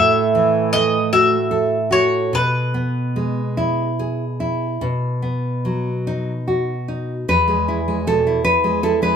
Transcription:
0, 0, Header, 1, 3, 480
1, 0, Start_track
1, 0, Key_signature, 4, "major"
1, 0, Tempo, 776197
1, 939, Tempo, 824176
1, 1420, Time_signature, 12, 3, 24, 8
1, 4299, Tempo, 771208
1, 5462, End_track
2, 0, Start_track
2, 0, Title_t, "Mandolin"
2, 0, Program_c, 0, 25
2, 0, Note_on_c, 0, 76, 80
2, 422, Note_off_c, 0, 76, 0
2, 450, Note_on_c, 0, 75, 92
2, 677, Note_off_c, 0, 75, 0
2, 697, Note_on_c, 0, 76, 70
2, 1153, Note_off_c, 0, 76, 0
2, 1175, Note_on_c, 0, 73, 72
2, 1402, Note_off_c, 0, 73, 0
2, 1422, Note_on_c, 0, 71, 66
2, 4044, Note_off_c, 0, 71, 0
2, 5462, End_track
3, 0, Start_track
3, 0, Title_t, "Nylon-string guitar"
3, 0, Program_c, 1, 24
3, 0, Note_on_c, 1, 45, 60
3, 0, Note_on_c, 1, 66, 62
3, 119, Note_off_c, 1, 66, 0
3, 215, Note_on_c, 1, 52, 47
3, 456, Note_on_c, 1, 57, 47
3, 601, Note_off_c, 1, 52, 0
3, 697, Note_on_c, 1, 66, 46
3, 842, Note_off_c, 1, 57, 0
3, 934, Note_on_c, 1, 69, 49
3, 1080, Note_off_c, 1, 66, 0
3, 1165, Note_on_c, 1, 66, 44
3, 1319, Note_off_c, 1, 69, 0
3, 1398, Note_off_c, 1, 45, 0
3, 1411, Note_on_c, 1, 47, 58
3, 1415, Note_off_c, 1, 66, 0
3, 1651, Note_on_c, 1, 59, 40
3, 1895, Note_on_c, 1, 56, 42
3, 2037, Note_off_c, 1, 59, 0
3, 2135, Note_on_c, 1, 64, 48
3, 2281, Note_off_c, 1, 56, 0
3, 2381, Note_on_c, 1, 68, 40
3, 2524, Note_off_c, 1, 64, 0
3, 2618, Note_on_c, 1, 64, 42
3, 2766, Note_off_c, 1, 68, 0
3, 2833, Note_off_c, 1, 47, 0
3, 2857, Note_on_c, 1, 47, 55
3, 2859, Note_off_c, 1, 64, 0
3, 3097, Note_on_c, 1, 59, 40
3, 3345, Note_on_c, 1, 54, 37
3, 3484, Note_off_c, 1, 59, 0
3, 3590, Note_on_c, 1, 63, 50
3, 3729, Note_off_c, 1, 54, 0
3, 3826, Note_on_c, 1, 66, 36
3, 3974, Note_off_c, 1, 63, 0
3, 4063, Note_on_c, 1, 63, 39
3, 4209, Note_off_c, 1, 66, 0
3, 4275, Note_off_c, 1, 47, 0
3, 4297, Note_on_c, 1, 40, 54
3, 4298, Note_off_c, 1, 63, 0
3, 4299, Note_on_c, 1, 71, 83
3, 4417, Note_on_c, 1, 56, 41
3, 4545, Note_on_c, 1, 64, 40
3, 4616, Note_off_c, 1, 56, 0
3, 4667, Note_on_c, 1, 56, 35
3, 4741, Note_off_c, 1, 64, 0
3, 4769, Note_off_c, 1, 71, 0
3, 4785, Note_on_c, 1, 47, 43
3, 4788, Note_on_c, 1, 69, 71
3, 4862, Note_off_c, 1, 56, 0
3, 4908, Note_on_c, 1, 64, 42
3, 4980, Note_off_c, 1, 47, 0
3, 5017, Note_off_c, 1, 69, 0
3, 5019, Note_on_c, 1, 71, 79
3, 5141, Note_on_c, 1, 56, 43
3, 5250, Note_off_c, 1, 71, 0
3, 5255, Note_off_c, 1, 64, 0
3, 5260, Note_on_c, 1, 69, 66
3, 5262, Note_on_c, 1, 64, 41
3, 5332, Note_off_c, 1, 56, 0
3, 5377, Note_on_c, 1, 56, 42
3, 5378, Note_off_c, 1, 69, 0
3, 5381, Note_on_c, 1, 71, 67
3, 5451, Note_off_c, 1, 64, 0
3, 5462, Note_off_c, 1, 40, 0
3, 5462, Note_off_c, 1, 56, 0
3, 5462, Note_off_c, 1, 71, 0
3, 5462, End_track
0, 0, End_of_file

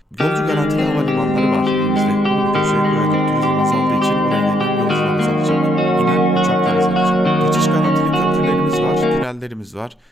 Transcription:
0, 0, Header, 1, 3, 480
1, 0, Start_track
1, 0, Key_signature, -4, "major"
1, 0, Tempo, 588235
1, 159, Time_signature, 4, 2, 24, 8
1, 7536, End_track
2, 0, Start_track
2, 0, Title_t, "Ambient pad"
2, 0, Program_c, 0, 92
2, 159, Note_on_c, 0, 75, 68
2, 160, Note_on_c, 0, 56, 77
2, 160, Note_on_c, 0, 79, 69
2, 160, Note_on_c, 0, 84, 85
2, 3967, Note_off_c, 0, 56, 0
2, 3967, Note_off_c, 0, 79, 0
2, 3967, Note_off_c, 0, 84, 0
2, 4001, Note_on_c, 0, 85, 84
2, 4004, Note_on_c, 0, 78, 72
2, 4005, Note_on_c, 0, 54, 80
2, 4005, Note_on_c, 0, 70, 70
2, 5902, Note_off_c, 0, 78, 0
2, 5921, Note_on_c, 0, 80, 70
2, 7536, Note_off_c, 0, 54, 0
2, 7536, Note_off_c, 0, 70, 0
2, 7536, Note_off_c, 0, 75, 0
2, 7536, Note_off_c, 0, 80, 0
2, 7536, Note_off_c, 0, 85, 0
2, 7536, End_track
3, 0, Start_track
3, 0, Title_t, "Clean electric guitar"
3, 0, Program_c, 1, 27
3, 163, Note_on_c, 1, 51, 64
3, 167, Note_on_c, 1, 67, 52
3, 401, Note_on_c, 1, 56, 43
3, 640, Note_on_c, 1, 60, 47
3, 871, Note_off_c, 1, 67, 0
3, 881, Note_on_c, 1, 67, 52
3, 1113, Note_off_c, 1, 60, 0
3, 1123, Note_on_c, 1, 60, 53
3, 1350, Note_off_c, 1, 67, 0
3, 1359, Note_on_c, 1, 67, 49
3, 1592, Note_off_c, 1, 56, 0
3, 1602, Note_on_c, 1, 56, 44
3, 1830, Note_off_c, 1, 67, 0
3, 1839, Note_on_c, 1, 67, 56
3, 2073, Note_off_c, 1, 67, 0
3, 2075, Note_off_c, 1, 51, 0
3, 2079, Note_on_c, 1, 51, 65
3, 2083, Note_on_c, 1, 67, 58
3, 2312, Note_off_c, 1, 56, 0
3, 2322, Note_on_c, 1, 56, 41
3, 2550, Note_off_c, 1, 60, 0
3, 2560, Note_on_c, 1, 60, 49
3, 2789, Note_off_c, 1, 67, 0
3, 2799, Note_on_c, 1, 67, 52
3, 3025, Note_off_c, 1, 60, 0
3, 3035, Note_on_c, 1, 60, 50
3, 3268, Note_off_c, 1, 67, 0
3, 3277, Note_on_c, 1, 67, 49
3, 3511, Note_off_c, 1, 56, 0
3, 3521, Note_on_c, 1, 56, 50
3, 3749, Note_off_c, 1, 67, 0
3, 3759, Note_on_c, 1, 67, 57
3, 3993, Note_off_c, 1, 51, 0
3, 3996, Note_off_c, 1, 67, 0
3, 3996, Note_on_c, 1, 51, 68
3, 4000, Note_on_c, 1, 66, 61
3, 4045, Note_off_c, 1, 60, 0
3, 4048, Note_off_c, 1, 56, 0
3, 4237, Note_on_c, 1, 58, 47
3, 4476, Note_on_c, 1, 61, 45
3, 4707, Note_off_c, 1, 66, 0
3, 4717, Note_on_c, 1, 66, 53
3, 4948, Note_off_c, 1, 61, 0
3, 4958, Note_on_c, 1, 61, 54
3, 5184, Note_off_c, 1, 66, 0
3, 5194, Note_on_c, 1, 66, 50
3, 5424, Note_off_c, 1, 58, 0
3, 5434, Note_on_c, 1, 58, 45
3, 5671, Note_off_c, 1, 66, 0
3, 5681, Note_on_c, 1, 66, 56
3, 5915, Note_off_c, 1, 66, 0
3, 5917, Note_off_c, 1, 51, 0
3, 5920, Note_on_c, 1, 51, 68
3, 5929, Note_on_c, 1, 66, 47
3, 6148, Note_off_c, 1, 58, 0
3, 6158, Note_on_c, 1, 58, 41
3, 6390, Note_off_c, 1, 61, 0
3, 6399, Note_on_c, 1, 61, 47
3, 6628, Note_off_c, 1, 66, 0
3, 6638, Note_on_c, 1, 66, 55
3, 6873, Note_off_c, 1, 61, 0
3, 6883, Note_on_c, 1, 61, 48
3, 7115, Note_off_c, 1, 66, 0
3, 7125, Note_on_c, 1, 66, 52
3, 7356, Note_off_c, 1, 58, 0
3, 7365, Note_on_c, 1, 58, 47
3, 7536, Note_off_c, 1, 51, 0
3, 7536, Note_off_c, 1, 58, 0
3, 7536, Note_off_c, 1, 61, 0
3, 7536, Note_off_c, 1, 66, 0
3, 7536, End_track
0, 0, End_of_file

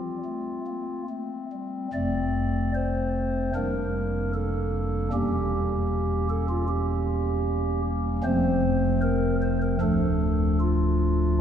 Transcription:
0, 0, Header, 1, 2, 480
1, 0, Start_track
1, 0, Key_signature, -1, "major"
1, 0, Tempo, 835655
1, 1108, Time_signature, 4, 2, 24, 8
1, 1576, Tempo, 792602
1, 3496, Tempo, 780234
1, 5896, Tempo, 806452
1, 6845, End_track
2, 0, Start_track
2, 0, Title_t, "Pipe organ"
2, 0, Program_c, 0, 19
2, 0, Note_on_c, 0, 55, 53
2, 0, Note_on_c, 0, 60, 41
2, 0, Note_on_c, 0, 65, 62
2, 99, Note_off_c, 0, 55, 0
2, 141, Note_on_c, 0, 57, 53
2, 346, Note_off_c, 0, 57, 0
2, 382, Note_on_c, 0, 58, 54
2, 588, Note_off_c, 0, 58, 0
2, 599, Note_off_c, 0, 65, 0
2, 628, Note_on_c, 0, 57, 49
2, 834, Note_off_c, 0, 57, 0
2, 874, Note_on_c, 0, 55, 54
2, 1075, Note_off_c, 0, 55, 0
2, 1083, Note_off_c, 0, 60, 0
2, 1110, Note_on_c, 0, 41, 61
2, 1111, Note_on_c, 0, 29, 62
2, 1111, Note_on_c, 0, 60, 51
2, 1111, Note_on_c, 0, 74, 114
2, 1112, Note_on_c, 0, 57, 53
2, 1562, Note_off_c, 0, 74, 0
2, 1576, Note_on_c, 0, 72, 88
2, 2036, Note_off_c, 0, 29, 0
2, 2036, Note_off_c, 0, 41, 0
2, 2036, Note_off_c, 0, 60, 0
2, 2037, Note_off_c, 0, 57, 0
2, 2045, Note_off_c, 0, 72, 0
2, 2065, Note_on_c, 0, 62, 47
2, 2065, Note_on_c, 0, 70, 90
2, 2066, Note_on_c, 0, 41, 61
2, 2067, Note_on_c, 0, 55, 47
2, 2068, Note_on_c, 0, 58, 46
2, 2069, Note_on_c, 0, 29, 61
2, 2530, Note_off_c, 0, 70, 0
2, 2544, Note_on_c, 0, 69, 93
2, 2996, Note_off_c, 0, 62, 0
2, 2997, Note_off_c, 0, 41, 0
2, 2997, Note_off_c, 0, 55, 0
2, 2997, Note_off_c, 0, 58, 0
2, 2998, Note_off_c, 0, 29, 0
2, 3004, Note_off_c, 0, 69, 0
2, 3019, Note_on_c, 0, 58, 53
2, 3021, Note_on_c, 0, 40, 64
2, 3021, Note_on_c, 0, 61, 55
2, 3021, Note_on_c, 0, 67, 105
2, 3022, Note_on_c, 0, 28, 64
2, 3022, Note_on_c, 0, 55, 54
2, 3714, Note_off_c, 0, 67, 0
2, 3732, Note_on_c, 0, 69, 104
2, 3833, Note_off_c, 0, 69, 0
2, 3852, Note_on_c, 0, 65, 90
2, 3953, Note_off_c, 0, 65, 0
2, 3967, Note_on_c, 0, 67, 96
2, 4665, Note_off_c, 0, 67, 0
2, 4906, Note_off_c, 0, 58, 0
2, 4907, Note_off_c, 0, 40, 0
2, 4907, Note_off_c, 0, 61, 0
2, 4908, Note_off_c, 0, 28, 0
2, 4908, Note_off_c, 0, 55, 0
2, 4923, Note_on_c, 0, 57, 60
2, 4923, Note_on_c, 0, 60, 66
2, 4924, Note_on_c, 0, 53, 59
2, 4925, Note_on_c, 0, 29, 76
2, 4926, Note_on_c, 0, 41, 74
2, 4926, Note_on_c, 0, 72, 121
2, 5394, Note_off_c, 0, 72, 0
2, 5407, Note_on_c, 0, 70, 116
2, 5613, Note_off_c, 0, 70, 0
2, 5651, Note_on_c, 0, 72, 109
2, 5754, Note_off_c, 0, 72, 0
2, 5777, Note_on_c, 0, 70, 98
2, 5864, Note_off_c, 0, 57, 0
2, 5865, Note_off_c, 0, 53, 0
2, 5865, Note_off_c, 0, 60, 0
2, 5866, Note_off_c, 0, 29, 0
2, 5866, Note_off_c, 0, 41, 0
2, 5877, Note_off_c, 0, 70, 0
2, 5891, Note_on_c, 0, 57, 56
2, 5893, Note_on_c, 0, 26, 69
2, 5893, Note_on_c, 0, 38, 72
2, 5893, Note_on_c, 0, 53, 53
2, 5893, Note_on_c, 0, 69, 102
2, 5894, Note_on_c, 0, 62, 59
2, 6353, Note_off_c, 0, 69, 0
2, 6366, Note_on_c, 0, 65, 97
2, 6828, Note_off_c, 0, 57, 0
2, 6829, Note_off_c, 0, 26, 0
2, 6829, Note_off_c, 0, 38, 0
2, 6829, Note_off_c, 0, 53, 0
2, 6829, Note_off_c, 0, 62, 0
2, 6838, Note_off_c, 0, 65, 0
2, 6845, End_track
0, 0, End_of_file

